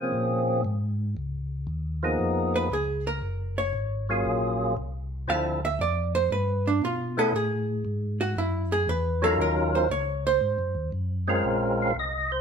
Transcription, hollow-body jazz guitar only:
2.56 B4
2.73 G#4
3.07 A#4
3.58 C#5
5.30 F5
5.65 E5
5.81 D5
6.15 C5
6.32 B4
6.67 D4
6.85 F4
7.19 A4
7.36 G#4
8.21 F#4
8.38 E4
8.72 G#4
8.89 B4
9.24 A4
9.41 A#4
9.75 C5
9.91 C#5
10.27 C5

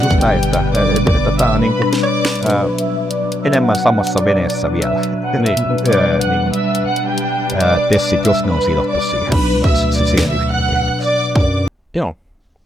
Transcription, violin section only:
0.00 F#5 F#6
0.21 G4 G5
0.74 D5 D6
1.07 D5 D6
1.39 E5 E6
1.60 B4 B5
2.03 D5 D6
2.46 B4 B5
2.78 E5 E6
3.10 D5 D6
3.43 E5 E6
3.64 F#5 F#6
4.18 D5 D6
4.50 D5 D6
4.82 E5 E6
5.25 F#5 F#6
5.46 E5 E6
5.89 D5 D6
6.21 F#5 F#6
6.53 E5 E6
6.85 F#5 F#6
7.07 G4 G5
7.60 D5 D6
7.92 D5 D6
8.25 E5 E6
8.46 B4 B5
8.89 D5 D6
9.32 B4 B5
9.64 E5 E6
9.96 D5 D6
10.29 E5 E6
10.49 F#5 F#6
11.03 D5 D6
11.36 D5 D6

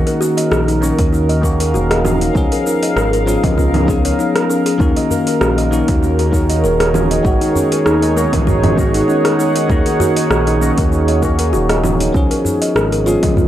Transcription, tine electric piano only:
Already playing: D#3 A#3 C#4 F#4
0.81 D#3 A#3 C#4 F#4
1.41 D#3 A#3 C#4 F#4
2.33 F3 B3 C#4 G#4
3.26 F3 B3 C#4 G#4
3.86 F3 B3 C#4
3.90 G#4
4.78 D#3 A#3 C#4 F#4
5.71 D#3 A#3 C#4 F#4
6.31 D#3 A#3 C#4
6.35 F#4
7.23 D#3 G#3 B3 F#4
8.15 D#3 G#3 B3 F#4
8.76 D#3 G#3 B3
8.80 F#4
9.68 D#3 A#3 C#4 F#4
10.60 D#3 A#3 C#4 F#4
11.21 D#3 A#3 C#4 F#4
12.12 F3 B3 C#4
12.17 G#4
13.06 F3 B3 C#4 G#4

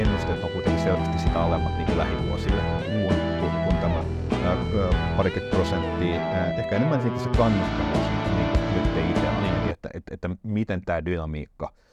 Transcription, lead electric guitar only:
0.07 B4
0.69 E5
0.99 G5
1.91 A4
2.52 B4
2.82 D5
3.43 E5
4.34 A4
4.94 B4
5.23 B4
5.90 A4
6.13 E5
7.37 D4
7.97 D4
8.56 E4
9.17 D4

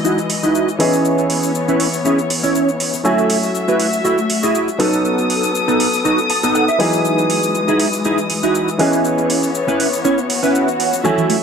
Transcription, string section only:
Already playing: E3 G#3 D#5
0.80 E3 B3 C#5
3.05 A3 F#4 E5
4.80 B3 A4 D#6
6.80 E3 G#3
8.79 B3 C#5
11.05 A3 F#4 E5

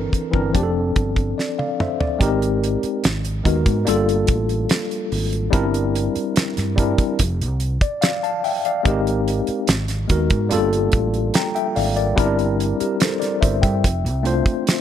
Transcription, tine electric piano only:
Already playing: E3 C4 D4 A4 A#4
0.31 E3 C4 D4 A#4
0.53 F3 C4 D4
0.57 G4
0.63 A4
1.38 D5
1.59 D5 F5
1.81 C5 E5
2.00 D5
2.19 G#3 C4 D#4 G4 A#4
3.44 G#3 B3 D#4 F#4 A#4
3.85 G3 A#3 D4 F4
3.89 A4
5.50 G3 C4 D4 E4 A#4
6.76 G3 C4 D4 E4 A#4
7.82 D5
8.01 D5 F5
8.23 F5 A5
8.44 E5 G5
8.65 D5 F5
8.83 G#3 C4 D#4 G4 A#4
10.08 G#3 B3 D#4 F#4 A#4
10.49 G3 A#3 D4 F4 A4
11.34 G5 A#5
11.55 E5 G5
11.75 D5 F5
11.96 A#4 D5
12.16 G3 C4 D4 E4 A#4
12.80 G4 A#4
13.01 A4 C5
13.20 A#4 D5
13.41 C5 E5
13.62 E5 G5
14.23 A3 C4 D4 F4 C5

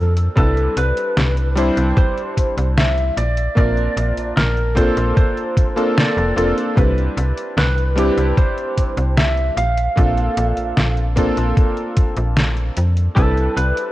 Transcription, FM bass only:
Already playing: F2
0.37 C2
0.77 C2
1.17 C2
1.77 C2
2.57 C2
3.17 A#1
3.57 A#1
3.97 A#1
4.17 A#1
4.37 A#1
4.97 A#1
6.17 F1
6.37 F1
6.77 C2
7.17 C2
7.57 C2
8.17 C2
8.97 C2
9.57 A#1
9.97 A#1
10.37 A#1
10.57 A#1
10.77 A#1
11.37 A#1
12.17 A#1
12.77 F2
13.17 C2
13.57 C2

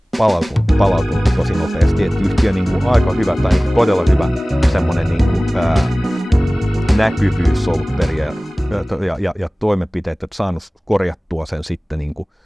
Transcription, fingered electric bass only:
0.69 G#1
1.13 G#1
1.26 B1
1.82 F#1
2.11 G#1
2.67 G1
2.95 G#1
3.38 C2
3.51 C2
4.07 C#2
4.23 B1
4.50 C#2
4.64 D#2
4.92 G1
5.20 G#1
5.63 G#1
5.77 B1
6.32 F#1
6.61 G#1
7.17 G1
7.46 G#1
7.88 C2
8.02 C2
8.59 C#2
8.74 B1
9.03 C#2
9.15 D#2
9.30 C#2
9.60 D2

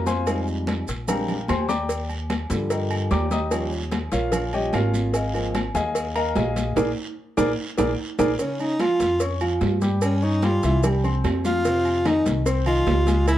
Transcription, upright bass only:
Already playing: F2
0.88 A#1
1.49 D#2
2.50 G2
3.11 D#2
4.12 A#1
4.73 G#1
5.75 D#2
6.36 A#1
6.77 A#1
7.38 A#1
7.78 A#1
8.19 A#1
9.00 F2
9.61 G2
10.63 C2
11.24 F2
12.26 C2
12.87 C#2

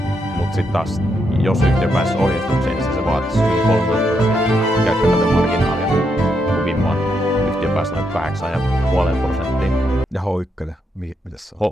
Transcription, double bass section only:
0.06 G1
0.37 G1
0.68 G1
0.99 G1
1.30 G1
1.60 C2
1.90 C2
2.20 C2
2.49 C2
2.78 C2
3.06 C2
3.35 A1
3.63 A1
3.92 A1
4.20 A1
4.47 A1
4.75 A1
5.03 F1
5.31 F1
5.60 F1
5.89 F#1
6.18 F#1
6.48 F#1
6.77 G1
7.06 G1
7.36 G1
7.65 G1
7.95 G1
8.25 G1
8.55 C2
9.43 C2

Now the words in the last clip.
mutta sitten taas, jos yhtiö pääsisi ohjeistukseen, niin se, se vaatisi yli 13 prosentin käyttökatemarginaalia, kun viime vuonna yhtiö pääsi noin 8,5 prosenttia. Ja H1, mi- mitäs se on?